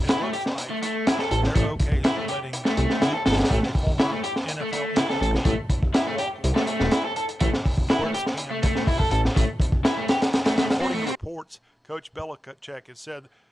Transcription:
0.09 E4, snare, closed hi-hat
0.21 A3
0.33 G4, closed hi-hat
0.46 snare
0.58 closed hi-hat
0.70 A3
0.82 A3, closed hi-hat
1.07 E4, snare, closed hi-hat
1.19 A4, snare
1.31 A1 A4, closed hi-hat
1.44 snare
1.55 A1 A3, kick, closed hi-hat
1.80 kick, closed hi-hat
1.92 kick
2.04 E4, snare, closed hi-hat
2.17 A3
2.28 G4, closed hi-hat
2.53 closed hi-hat
2.65 A3, snare
2.77 C2 A3, closed hi-hat
2.90 snare
3.02 E4, snare, closed hi-hat
3.14 A4
3.26 G1 A4, snare, closed hi-hat
3.32 snare, closed hi-hat
3.38 snare, closed hi-hat
3.44 snare, closed hi-hat
3.50 A1 A3, kick, closed hi-hat
3.63 snare
3.75 kick, open hi-hat
3.87 kick
3.99 E4, snare, closed hi-hat
4.12 A3
4.23 G4, closed hi-hat
4.36 snare
4.48 closed hi-hat
4.61 A3
4.72 A3, closed hi-hat
4.96 E4, snare, closed hi-hat
5.09 A4, snare
5.21 A1 A4, closed hi-hat
5.35 snare
5.45 A1 A3, kick, closed hi-hat
5.70 kick, closed hi-hat
5.83 kick
5.94 E4, snare, closed hi-hat
6.07 A3
6.18 G4, closed hi-hat
6.44 C2, closed hi-hat
6.55 A3, snare
6.67 A3, closed hi-hat
6.80 E1, snare
6.91 E4, snare, closed hi-hat
7.05 A4
7.16 A4, closed hi-hat
7.29 closed hi-hat
7.40 A1 A3, kick, closed hi-hat
7.53 snare
7.65 kick, open hi-hat
7.78 kick
7.90 E4, snare, closed hi-hat
8.02 A3
8.14 G4, closed hi-hat
8.26 snare
8.37 closed hi-hat
8.51 A3
8.63 A3, kick, closed hi-hat
8.76 snare
8.87 E4, kick, open hi-hat
8.99 A4, kick
9.11 A1 A4, closed hi-hat
9.25 snare
9.35 A1 A3, kick, closed hi-hat
9.60 kick, closed hi-hat
9.72 kick
9.85 E4, snare, closed hi-hat
9.97 A3
10.08 G4, snare, closed hi-hat
10.22 snare, closed hi-hat
10.33 snare, closed hi-hat
10.45 A3, snare, closed hi-hat
10.57 A3, snare, closed hi-hat
10.71 snare, closed hi-hat
10.82 C4, open hi-hat
10.94 A3
11.07 C4, closed hi-hat

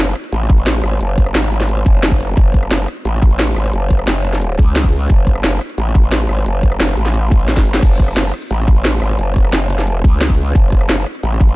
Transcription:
0.00 F#1
0.15 cross-stick, closed hi-hat
0.24 closed hi-hat
0.32 A1, closed hi-hat
0.50 kick, closed hi-hat
0.58 closed hi-hat
0.67 snare, closed hi-hat
0.75 closed hi-hat
0.84 G#1, cross-stick, open hi-hat
1.01 F#1, closed hi-hat
1.18 kick, closed hi-hat
1.26 cross-stick
1.35 G#1, snare, closed hi-hat
1.52 closed hi-hat
1.60 snare, closed hi-hat
1.69 closed hi-hat
1.86 F#1, kick, closed hi-hat
1.95 closed hi-hat
2.03 snare, closed hi-hat
2.12 kick, closed hi-hat
2.20 open hi-hat
2.37 F#1, kick, closed hi-hat
2.54 kick, closed hi-hat
2.63 cross-stick
2.71 F#1, snare, closed hi-hat
2.88 cross-stick, closed hi-hat
2.97 closed hi-hat
3.05 A1, closed hi-hat
3.22 kick, closed hi-hat
3.31 closed hi-hat
3.39 snare, closed hi-hat
3.48 closed hi-hat
3.56 G#1, cross-stick, open hi-hat
3.73 F#1, closed hi-hat
3.90 kick, closed hi-hat
3.99 cross-stick
4.08 F#1, snare, closed hi-hat
4.25 closed hi-hat
4.33 snare, closed hi-hat
4.42 closed hi-hat
4.59 C#2, kick, closed hi-hat
4.67 closed hi-hat
4.76 snare, closed hi-hat
4.84 kick, closed hi-hat
4.93 open hi-hat
5.10 F#1, kick, closed hi-hat
5.27 kick, closed hi-hat
5.35 cross-stick
5.44 F#1, snare, closed hi-hat
5.61 cross-stick, closed hi-hat
5.70 closed hi-hat
5.78 A1, closed hi-hat
5.95 kick, closed hi-hat
6.04 closed hi-hat
6.12 snare, closed hi-hat
6.21 closed hi-hat
6.29 G#1, cross-stick, open hi-hat
6.46 F#1, closed hi-hat
6.63 kick, closed hi-hat
6.72 cross-stick
6.80 F#1, snare, closed hi-hat
6.97 A1, closed hi-hat
7.06 snare, closed hi-hat
7.14 closed hi-hat
7.31 kick, closed hi-hat
7.40 closed hi-hat
7.48 snare, closed hi-hat
7.56 G#1, kick, snare, closed hi-hat
7.66 open hi-hat
7.74 snare
7.83 F#1, kick, closed hi-hat, crash
8.00 kick, closed hi-hat
8.08 cross-stick
8.17 F#1, snare, closed hi-hat
8.34 cross-stick, closed hi-hat
8.42 closed hi-hat
8.51 A1, closed hi-hat
8.68 kick, closed hi-hat
8.76 closed hi-hat
8.85 snare, closed hi-hat
8.93 closed hi-hat
9.02 G#1, cross-stick, open hi-hat
9.19 F#1, closed hi-hat
9.36 kick, closed hi-hat
9.45 cross-stick
9.53 F#1, snare, closed hi-hat
9.70 closed hi-hat
9.79 snare, closed hi-hat
9.87 closed hi-hat
10.04 C#2, kick, closed hi-hat
10.13 closed hi-hat
10.21 snare, closed hi-hat
10.30 kick, closed hi-hat
10.38 open hi-hat
10.55 F#1, kick, closed hi-hat
10.72 kick, closed hi-hat
10.81 cross-stick
10.89 F#1, snare, closed hi-hat
11.06 cross-stick, closed hi-hat
11.15 closed hi-hat
11.23 A1, closed hi-hat
11.40 kick, closed hi-hat
11.49 closed hi-hat

